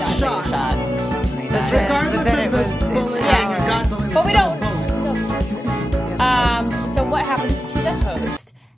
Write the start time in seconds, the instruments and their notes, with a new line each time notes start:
Already playing: string section D3 B3 A4, tine electric piano B3 F#4 A4 D5, violin section D4 D5
0.06 slap bass B1, clean electric guitar B3 D4 A4, snare, closed hi-hat, high conga
0.19 violin section C#4 C#5, kick, snare, closed hi-hat
0.32 violin section B3 B4, muted clean electric guitar stroke
0.43 slap bass A#1, clean electric guitar B3 D4 A4, violin section B3 B4, open hi-hat, low conga
0.58 clean electric guitar B3 D4 A4, violin section D4 D5, closed hi-hat
0.70 slap bass B1, tine electric piano B3 F#4 A4 D5, clean electric guitar B3 D4 A4, violin section C#4 C#5, kick, closed hi-hat, muted conga
0.85 muted clean electric guitar stroke, muted conga
0.97 clean electric guitar B3 D4 A4, open hi-hat
1.11 slap bass B1, horn section F#3 D4 A4, violin section B3 B4, clean electric guitar B3 D4 A4, closed hi-hat
1.24 violin section A3 A4, muted clean electric guitar stroke, kick, snare, closed hi-hat
1.38 muted clean electric guitar stroke
1.49 slap bass D2, horn section F#3 D4 A4, open hi-hat, low conga
1.64 muted clean electric guitar stroke, closed hi-hat, high conga
1.75 slap bass B1, clean electric guitar B3 D4 A4, kick, closed hi-hat, muted conga
1.90 muted clean electric guitar stroke, muted conga
2.02 slap bass B1, violin section D4 D5, muted clean electric guitar stroke, open hi-hat, high conga
2.16 clean electric guitar B3 D4 A4, closed hi-hat, high conga
2.28 slap bass D2, violin section C#4 C#5, muted clean electric guitar stroke, kick, snare, closed hi-hat
2.42 violin section B3 B4, muted clean electric guitar stroke, muted conga
2.54 slap bass G#1, clean electric guitar B3 D4 A4, violin section B3 B4, open hi-hat, low conga
2.68 clean electric guitar B3 D4 A4, violin section D4 D5, closed hi-hat
2.79 slap bass A1, string section C#3 A3 G#4, tine electric piano A3 E4 G#4 C#5, clean electric guitar C#4 E4 G#4, kick, closed hi-hat
2.94 muted clean electric guitar stroke, muted conga
3.06 clean electric guitar C#4 E4 G#4, open hi-hat
3.19 slap bass A2, horn section E3 C#4 G#4, clean electric guitar C#4 E4 G#4, closed hi-hat
3.32 muted clean electric guitar stroke, kick, snare, closed hi-hat, muted conga
3.46 muted clean electric guitar stroke, muted conga
3.58 slap bass B1, horn section E3 C#4 G#4, open hi-hat, low conga
3.72 muted clean electric guitar stroke, closed hi-hat, high conga
3.84 muted clean electric guitar stroke, kick, closed hi-hat, muted conga
3.99 slap bass C#2, muted clean electric guitar stroke, muted conga
4.10 clean electric guitar C#4 E4 G#4, open hi-hat, high conga
4.24 slap bass B1, clean electric guitar C#4 E4 G#4, snare, closed hi-hat, high conga
4.36 muted clean electric guitar stroke, kick, snare, closed hi-hat, muted conga
4.51 muted clean electric guitar stroke, muted conga
4.62 slap bass G#1, clean electric guitar C#4 E4 G#4, open hi-hat, low conga
4.76 clean electric guitar C#4 E4 G#4, closed hi-hat
4.88 slap bass A1, tine electric piano A3 E4 G#4 B4, clean electric guitar C#4 E4 G#4, kick, closed hi-hat, muted conga
4.97 tine electric piano C#5
5.03 muted clean electric guitar stroke
5.15 clean electric guitar C#4 E4 G#4, open hi-hat
5.29 slap bass A1, horn section E3 C#4 G#4, clean electric guitar C#4 E4 G#4, closed hi-hat
5.40 muted clean electric guitar stroke, kick, snare, closed hi-hat
5.55 muted clean electric guitar stroke
5.66 slap bass B1, horn section E3 C#4 G#4, open hi-hat, low conga
5.80 muted clean electric guitar stroke, closed hi-hat, high conga
5.92 slap bass A1, clean electric guitar C#4 E4 G#4, kick, closed hi-hat, muted conga
6.07 muted clean electric guitar stroke, muted conga
6.18 slap bass A1, muted clean electric guitar stroke, open hi-hat, high conga
6.32 clean electric guitar C#4 E4 G#4, snare, closed hi-hat, high conga
6.45 slap bass B1, tine electric piano C#5 A5, kick, snare, closed hi-hat
6.59 tine electric piano B5, muted clean electric guitar stroke
6.71 slap bass A#1, clean electric guitar C#4 E4 G#4, tine electric piano E5 C#6, open hi-hat, low conga
6.84 tine electric piano C#5 A5, muted clean electric guitar stroke, closed hi-hat
6.96 slap bass B1, string section D3 B3 A4, tine electric piano B3 F#4 A4, clean electric guitar D4 F#4 A4, kick, closed hi-hat, muted conga
7.00 tine electric piano D5
7.11 muted clean electric guitar stroke, muted conga
7.23 violin section C#4 C#5, clean electric guitar D4 F#4 A4, open hi-hat
7.37 slap bass B2, horn section F#3 D4 A4, violin section D4 D5, clean electric guitar D4 F#4 A4, closed hi-hat
7.49 muted clean electric guitar stroke, kick, snare, closed hi-hat, muted conga
7.64 muted clean electric guitar stroke, muted conga
7.75 slap bass B1, horn section F#3 D4 A4, open hi-hat, low conga
7.89 muted clean electric guitar stroke, closed hi-hat, high conga
8.01 muted clean electric guitar stroke, kick, closed hi-hat
8.15 slap bass D2, muted clean electric guitar stroke
8.26 clean electric guitar D4 F#4 A4, violin section D4 D5, open hi-hat, high conga